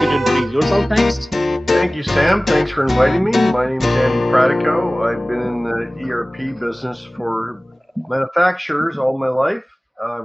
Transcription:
Already playing: upright bass G1, steel-string acoustic guitar D3 F3 B3 D4 G4, soprano saxophone G4, accordion B4
0.26 steel-string acoustic guitar D3 F3 B3 D4 G4
0.61 upright bass C2, steel-string acoustic guitar C3 G3 A#3 D#4 G4
0.96 steel-string acoustic guitar C3 G3 A#3 D#4 G4
1.32 upright bass D2, steel-string acoustic guitar D3 F3 C4 D4 A4
1.68 steel-string acoustic guitar D3 F3 C4 D4 A4
2.07 upright bass G1, steel-string acoustic guitar C3 F3 C4 D4 G4
2.47 steel-string acoustic guitar C3 F3 C4 D4 G4
2.87 upright bass B1, steel-string acoustic guitar B2 F#3 A3 D#4 F#4
3.33 steel-string acoustic guitar B2 F#3 A3 D#4 F#4
3.80 upright bass A#1, steel-string acoustic guitar A#2 D3 F3 A#3 D4 G4

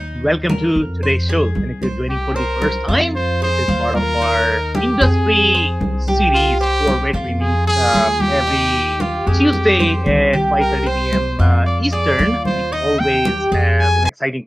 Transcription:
Already playing: upright bass D#2, cuban tres D#4
0.23 high conga
0.50 cuban tres A#4, high conga
0.76 upright bass F2, high conga
1.02 cuban tres C5, high conga
1.29 cuban tres G#4, high conga
1.55 upright bass C2, high conga
1.82 cuban tres C5, high conga
2.08 trumpet G4, high conga
2.35 trumpet A#4, cuban tres C5, high conga
2.62 high conga
2.88 upright bass F2, cuban tres F4, high conga
3.15 trumpet C5, high conga
3.42 cuban tres G#4, trumpet C5, high conga
3.68 upright bass D#2, cuban tres F4, high conga
3.95 trumpet A#4, high conga
4.21 cuban tres D#4, high conga
4.48 high conga
4.75 cuban tres G4, trumpet G4, high conga
5.01 upright bass F2, cuban tres G#4, trumpet G#4, high conga
5.28 high conga
5.54 cuban tres C5, high conga
5.81 upright bass C2, high conga
6.07 cuban tres G4, high conga
6.34 trumpet F4, high conga
6.61 trumpet G4, cuban tres C5, high conga
6.88 high conga
7.13 upright bass F2, cuban tres F4, high conga
7.40 trumpet G#4, high conga
7.67 trumpet G#4, cuban tres G#4, high conga
7.93 upright bass D#2, cuban tres F4, high conga
8.20 trumpet G4, high conga
8.47 cuban tres D#4, high conga
8.73 high conga
9.00 trumpet F4, cuban tres G4, high conga
9.27 upright bass F2, cuban tres G#3, trumpet G4, high conga
9.53 high conga
9.79 cuban tres C5, high conga
10.06 upright bass C2, low conga
10.33 cuban tres G4, low conga
10.59 trumpet A#4, high conga
10.86 cuban tres C5, trumpet C5, high conga
11.13 high conga
11.39 upright bass F2, cuban tres F4, high conga
11.65 trumpet D5, high conga
11.92 cuban tres G#4, trumpet D5, high conga
12.19 upright bass D#2, cuban tres F4, high conga
12.45 trumpet C5, high conga
12.72 cuban tres D#4, trumpet D#5, high conga
12.99 trumpet G5, high conga
13.25 cuban tres G4, high conga
13.52 upright bass F2, cuban tres G#4, high conga
13.79 trumpet G#5, high conga
14.05 cuban tres C5, trumpet G#5, high conga

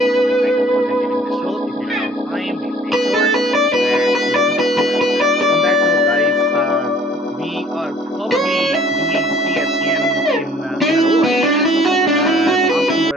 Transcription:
Already playing: tonewheel organ A3 B3 C#4 D#4 G#4, overdriven electric guitar B4
2.93 overdriven electric guitar B4
3.14 overdriven electric guitar A4
3.34 overdriven electric guitar B4
3.55 overdriven electric guitar D5
3.71 tonewheel organ G#3 B3 D4 E4 F#4, overdriven electric guitar B4
3.95 overdriven electric guitar B4
4.15 overdriven electric guitar B4
4.36 overdriven electric guitar D5
4.59 overdriven electric guitar B4
4.79 overdriven electric guitar B4
5.01 overdriven electric guitar B4
5.21 overdriven electric guitar D5
5.42 overdriven electric guitar D5
8.32 overdriven electric guitar C#5
8.69 tonewheel organ G#3 C#4 D4 E4 F#4
8.75 overdriven electric guitar E5
9.15 overdriven electric guitar E5
9.57 overdriven electric guitar E5
10.82 overdriven electric guitar E4
11.24 overdriven electric guitar B3
11.43 overdriven electric guitar D4
11.65 overdriven electric guitar E4
11.85 overdriven electric guitar F#4
12.07 overdriven electric guitar D4
12.26 overdriven electric guitar E4
12.47 overdriven electric guitar F#4
12.69 overdriven electric guitar B4
12.90 overdriven electric guitar E4

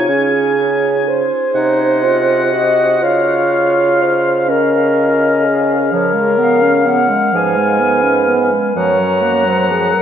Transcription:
Already playing: clarinet D#4, french horn F4, flute C#5, oboe G#5
0.09 bassoon C#3, clarinet C#4, french horn G#4
1.08 french horn C5
1.53 bassoon C3, clarinet D#4, flute D#5, oboe F#5
2.03 clarinet F4
2.52 clarinet F#4, french horn D#5
3.02 bassoon C#3, clarinet F4, french horn C#5, flute F5, oboe F5
4.02 french horn C5
4.48 clarinet C#4, french horn A#4, flute D#5, oboe F5
5.45 french horn G#4
5.92 bassoon C#3, clarinet F3, french horn A#4, flute C#5, oboe F5
6.14 clarinet G#3
6.38 clarinet B3
6.42 flute F5
6.62 clarinet C#4
6.86 clarinet B3, flute F#5
7.10 clarinet G#3
7.33 bassoon G#2, clarinet F3, french horn B4, flute G#5
7.57 clarinet G#3
7.80 clarinet B3
8.03 clarinet C#4
8.28 clarinet B3
8.52 clarinet G#3
8.75 bassoon F#2, clarinet F3, french horn C#5, oboe F#5, flute A#5
8.98 clarinet F#3
9.22 clarinet A#3
9.46 clarinet F#3, french horn C5
9.68 clarinet F3, french horn G#4
9.93 clarinet F#3, french horn A#4

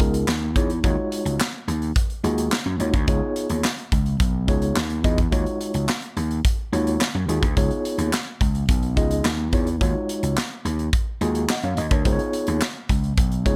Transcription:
0.00 slap bass C#2, tine electric piano B3 D#4 F4 G#4 A#4, kick, closed hi-hat
0.14 closed hi-hat
0.27 slap bass D#2, snare, clap
0.56 slap bass E2, tine electric piano B3 D#4 F4 G#4 C#5, kick, closed hi-hat
0.70 closed hi-hat
0.84 slap bass D#2, tine electric piano G#3 D#4 F4 F#4 C#5, kick, closed hi-hat
1.12 closed hi-hat
1.25 slap bass C#2, closed hi-hat
1.40 snare, clap
1.68 slap bass D#2, closed hi-hat
1.82 closed hi-hat
1.96 kick, closed hi-hat
2.10 closed hi-hat
2.24 slap bass D#2, tine electric piano G#3 D#4 F4 F#4 G#4, closed hi-hat
2.38 closed hi-hat
2.52 snare, clap
2.66 slap bass F#2
2.80 slap bass D#2, tine electric piano G#3 D#4 F4 F#4 C#5, closed hi-hat
2.94 slap bass D2, kick, closed hi-hat
3.08 slap bass C#2, tine electric piano B3 D#4 F4 G#4 C#5, kick, closed hi-hat
3.36 closed hi-hat
3.50 slap bass D#2, closed hi-hat
3.64 snare, clap
3.78 closed hi-hat
3.92 slap bass C#2, kick, closed hi-hat
4.06 closed hi-hat
4.20 slap bass B1, kick, closed hi-hat
4.48 slap bass C#2, tine electric piano B3 D#4 F4 G#4 C#5, kick, closed hi-hat
4.62 closed hi-hat
4.76 slap bass D#2, snare, clap
4.90 closed hi-hat
5.04 slap bass E2, tine electric piano B3 D#4 F4 G#4 D#5, kick, closed hi-hat
5.18 kick, closed hi-hat
5.32 slap bass D#2, tine electric piano G#3 D#4 F4 F#4 C#5, kick, closed hi-hat
5.46 closed hi-hat
5.61 closed hi-hat
5.74 slap bass C#2, closed hi-hat
5.89 snare, clap
6.02 closed hi-hat
6.17 slap bass D#2, closed hi-hat
6.31 closed hi-hat
6.45 kick, closed hi-hat
6.73 slap bass D#2, tine electric piano G#3 D#4 F4 F#4 C#5, closed hi-hat
6.87 closed hi-hat
7.01 snare, clap
7.15 slap bass F#2
7.28 slap bass D#2, tine electric piano G#3 D#4 F4 F#4 G#4, closed hi-hat
7.43 slap bass D2, kick, closed hi-hat
7.57 slap bass C#2, tine electric piano B3 D#4 F4 G#4 C#5, kick, closed hi-hat
7.71 closed hi-hat
7.85 closed hi-hat
7.98 slap bass D#2, closed hi-hat
8.13 snare, clap
8.41 slap bass C#2, kick, closed hi-hat
8.55 closed hi-hat
8.69 slap bass B1, kick, closed hi-hat
8.83 closed hi-hat
8.97 slap bass C#2, tine electric piano B3 D#4 F4 G#4 D#5, kick, closed hi-hat
9.11 closed hi-hat
9.24 slap bass D#2, snare, clap
9.53 slap bass E2, tine electric piano B3 D#4 F4 G#4 C#5, kick, closed hi-hat
9.67 closed hi-hat
9.81 slap bass D#2, tine electric piano G#3 D#4 F4 F#4 C#5, kick, closed hi-hat
10.09 closed hi-hat
10.23 slap bass C#2, closed hi-hat
10.37 snare, clap
10.65 slap bass D#2, closed hi-hat
10.79 closed hi-hat
10.93 kick, closed hi-hat
11.21 slap bass D#2, tine electric piano G#3 D#4 F4 F#4 G#4, closed hi-hat
11.35 closed hi-hat
11.49 tine electric piano D#5 F#5, snare, clap
11.63 slap bass F#2, tine electric piano C#5 F5, closed hi-hat
11.77 slap bass D#2, tine electric piano D#5, closed hi-hat
11.91 slap bass D2, tine electric piano A#4 C#5, kick, closed hi-hat
12.05 slap bass C#2, tine electric piano B3 D#4 F4 G#4 C5, kick, closed hi-hat
12.12 tine electric piano C#5
12.19 closed hi-hat
12.33 closed hi-hat
12.47 slap bass D#2, closed hi-hat
12.62 snare, clap
12.89 slap bass C#2, kick, closed hi-hat
13.04 closed hi-hat
13.18 slap bass B1, kick, closed hi-hat
13.32 closed hi-hat
13.45 slap bass C#2, tine electric piano B3 D#4 F4 G#4 C#5, kick, closed hi-hat

